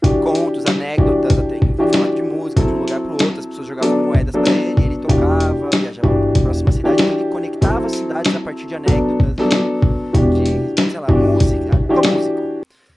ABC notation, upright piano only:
X:1
M:4/4
L:1/16
Q:"Swing 16ths" 1/4=95
K:Em
V:1 name="Upright piano"
[E,DFG]4- [E,DFG] z [E,DFG]4- [E,DFG] [E,DFG]4- [E,DFG] | [F,CEA]8 [F,B,DA]2 z [F,B,DA]4- [F,B,DA] | [E,DFG]4- [E,DFG] z [E,DFG]4- [E,DFG] [E,DFG]4- [E,DFG] | [F,CEA]8 [F,B,DA]2 z [F,B,DA]4- [F,B,DA] |
[E,DFG]4- [E,DFG] z [E,DFG]4- [E,DFG] [E,DFG]4- [E,DFG] |]